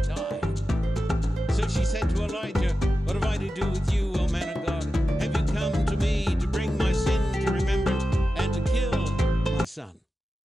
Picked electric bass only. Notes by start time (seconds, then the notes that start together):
Already playing: G1
0.43 G1
0.69 A1
1.49 A1
2.02 E2
2.55 G1
3.61 G1
4.14 D2
4.67 D2
4.94 D2
5.73 D2
6.27 F2
6.41 C2
6.53 D2
6.80 B1
7.07 C2
7.86 C2
8.39 G1
8.92 G1
9.19 A1